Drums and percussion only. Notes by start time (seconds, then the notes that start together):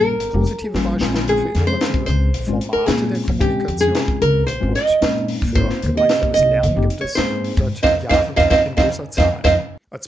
0.20 closed hi-hat
0.47 closed hi-hat
0.75 snare
1.01 snare
1.14 snare
1.28 closed hi-hat
1.55 snare, closed hi-hat
1.81 snare, closed hi-hat
1.94 kick
2.08 closed hi-hat
2.34 closed hi-hat
2.61 closed hi-hat
2.88 snare, closed hi-hat
3.15 open hi-hat
3.28 kick
3.41 kick, closed hi-hat
3.68 closed hi-hat
3.95 snare, closed hi-hat
4.08 kick
4.22 closed hi-hat
4.48 closed hi-hat
4.75 snare, closed hi-hat
5.02 snare, closed hi-hat
5.28 open hi-hat
5.42 kick
5.56 kick, closed hi-hat
5.69 snare
5.82 closed hi-hat
6.09 snare, closed hi-hat
6.23 kick
6.36 closed hi-hat
6.63 closed hi-hat
6.90 closed hi-hat
7.17 snare, closed hi-hat
7.44 open hi-hat
7.57 kick
7.84 kick, snare
8.11 kick, snare
8.38 kick, snare
8.51 kick, snare
8.78 kick, snare
9.18 kick, snare
9.45 kick, snare